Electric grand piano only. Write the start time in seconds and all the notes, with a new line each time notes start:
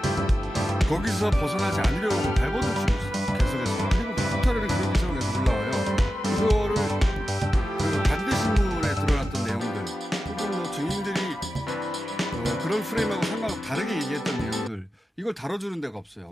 0.03 F3 A3 E4 G4
0.54 F3 A3 E4 G4
1.32 F3 B3 D4 G4
2.09 F3 B3 D4 G4
3.39 E3 C4 D4 B4
4.17 E3 C4 D4 B4
4.68 E3 C4 D4 B4
5.46 G3 A3 C4 A4
6.24 G3 B3 C4 A4
7.53 F3 A3 E4 G4
8.31 F3 A3 E4 G4
9.59 F3 B3 D4 G4
10.37 F3 B3 D4 G4
11.67 G2 E3 C4 D4 B4
12.45 G2 E3 C4 D4 B4
12.96 G2 E3 C4 D4 B4
13.74 G3 B3 C4 A4
14.51 G3 B3 C4 A4